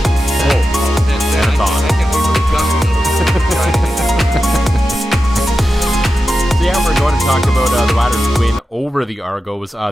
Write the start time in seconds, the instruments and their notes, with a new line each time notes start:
0.04 sub bass C#2, string section C#3 C#4 D#4 F4, clean electric guitar G#3 C#4 D#4 F4, supersaw synth G#3 C#4 D#4 F4 G#4, flute G#5, grand piano G#5, kick, closed hi-hat, ride, shaker
0.16 open hi-hat, shaker
0.28 flute A#5, open hi-hat, shaker
0.39 sub bass C#2, supersaw synth G#3 C#4 D#4 F4 G#4, grand piano G#5, closed hi-hat, shaker
0.51 kick, clap, closed hi-hat, ride, shaker
0.63 closed hi-hat, shaker
0.73 sub bass C#2, clean electric guitar G#3 C#4 D#4 G#4, supersaw synth G#3 C#4 D#4 F4 C#5, grand piano C#6, open hi-hat, shaker
0.86 closed hi-hat, shaker
0.97 kick, closed hi-hat, ride, shaker
1.09 shaker
1.20 sub bass C#2, supersaw synth G#3 C#4 D#4 F4 G#4, grand piano G#5, open hi-hat, shaker
1.32 closed hi-hat, shaker
1.43 kick, clap, closed hi-hat, ride, shaker
1.55 sub bass C#2, supersaw synth G#3 C#4 D#4 F4 A#4, grand piano A#5, shaker
1.67 open hi-hat, shaker
1.78 closed hi-hat, shaker
1.88 sub bass D#2, string section D#3 D#4 G4 A#4, clean electric guitar G3 A#3 D#4 G4, supersaw synth A#3, grand piano A#5, flute A#5, kick, closed hi-hat, ride, shaker
2.01 shaker
2.13 flute C#6, open hi-hat, shaker
2.24 sub bass D#2, supersaw synth G3 A#3 D#4 G4 A#4, grand piano A#5, closed hi-hat, shaker
2.36 kick, clap, closed hi-hat, ride, shaker
2.47 closed hi-hat, shaker
2.58 sub bass D#2, clean electric guitar G3 A#3 D#4 A#4, supersaw synth G3 A#3 D#4 G4 C#5, grand piano C#6, flute D#6, open hi-hat, shaker
2.64 flute C6
2.70 closed hi-hat, shaker
2.82 flute A#5, kick, closed hi-hat, ride, shaker
2.93 shaker
3.05 sub bass D#2, supersaw synth G3 A#3 D#4 G4 A#4, grand piano A#5, open hi-hat, shaker
3.16 closed hi-hat, shaker
3.28 kick, clap, closed hi-hat, ride, shaker
3.39 sub bass D#2, supersaw synth G3 A#3 D#4 G4 C5, grand piano C6, shaker
3.51 flute G#5, open hi-hat, shaker
3.63 closed hi-hat, shaker
3.73 sub bass A#1, clean electric guitar G#3 A#3 C#4 F4, string section G#3 A#3 C#4, supersaw synth A#3 C#4 F4 G#4 A#4, grand piano A#5, kick, closed hi-hat, ride, shaker
3.86 open hi-hat, shaker
3.97 flute G5, open hi-hat, shaker
4.02 flute F5
4.09 sub bass A#1, supersaw synth A#3 C#4 F4 G#4 A#4, grand piano A#5, closed hi-hat, shaker
4.20 flute F5, kick, clap, closed hi-hat, ride, shaker
4.32 closed hi-hat, shaker
4.42 sub bass A#1, clean electric guitar G#3 A#3 C#4 F5, supersaw synth A#3 C#4 F4 G#4 C#5, flute G#5, grand piano C#6, open hi-hat, shaker
4.55 closed hi-hat, shaker
4.66 flute G#5, kick, closed hi-hat, ride, shaker
4.78 shaker
4.90 open hi-hat, shaker
5.01 closed hi-hat, shaker
5.12 sub bass A#1, supersaw synth A#3 C#4 F4 G#4 C#5, grand piano C#6, kick, clap, closed hi-hat, ride, shaker
5.24 sub bass A#1, supersaw synth A#3 C#4 F4 G#4 C#5, grand piano C#6, shaker
5.36 open hi-hat, shaker
5.47 sub bass A#1, supersaw synth A#3 C#4 F4 G#4 A#4, grand piano A#5, closed hi-hat, shaker
5.58 sub bass F1, supersaw synth F3 G#3 C4 G#4, clean electric guitar G#3 C4 F4 G#4, string section C4 F4, grand piano G#5, kick, closed hi-hat, ride, shaker
5.70 shaker
5.82 flute D#6, open hi-hat, shaker
5.87 flute C6
5.93 sub bass F1, supersaw synth F3 G#3 C4 F4 G#4, grand piano G#5, closed hi-hat, shaker
6.05 flute A#5, kick, clap, closed hi-hat, ride, shaker
6.16 closed hi-hat, shaker
6.27 sub bass F1, supersaw synth F3 G#3 C4 F4 C5, clean electric guitar G#3 C4 F4 A#4, flute A#5, grand piano C6, open hi-hat, shaker
6.40 closed hi-hat, shaker
6.51 kick, closed hi-hat, ride, shaker
6.63 shaker
6.74 sub bass F1, supersaw synth F3 G#3 C4 F4 G#4, grand piano G#5, flute G#5, open hi-hat, shaker
6.86 closed hi-hat, shaker
6.97 kick, clap, closed hi-hat, ride, shaker
7.09 sub bass F2, supersaw synth F3 G#3 C4 F4 A#4, grand piano A#5, shaker
7.20 flute C6, open hi-hat, shaker
7.32 closed hi-hat, shaker
7.42 sub bass C#2, string section C#3 C#4 D#4, clean electric guitar G#3 C#4 D#4 F4, supersaw synth G#3 C#4 D#4 F4 G#4, grand piano G#5, flute D#6, kick, closed hi-hat, ride, shaker
7.48 flute C6
7.55 open hi-hat, shaker
7.66 flute C#6, open hi-hat, shaker
7.73 flute D#6
7.78 sub bass C#2, supersaw synth G#3 C#4 D#4 F4 G#4, grand piano G#5, flute D#6, closed hi-hat, shaker
7.85 flute C#6
7.89 kick, clap, closed hi-hat, ride, shaker
8.01 closed hi-hat, shaker
8.11 sub bass C#2, clean electric guitar G#3 C#4 D#4 G#4, supersaw synth G#3 C#4 D#4 F4 C#5, grand piano C#6, open hi-hat, shaker
8.24 closed hi-hat, shaker
8.36 kick, closed hi-hat, ride, shaker
8.47 shaker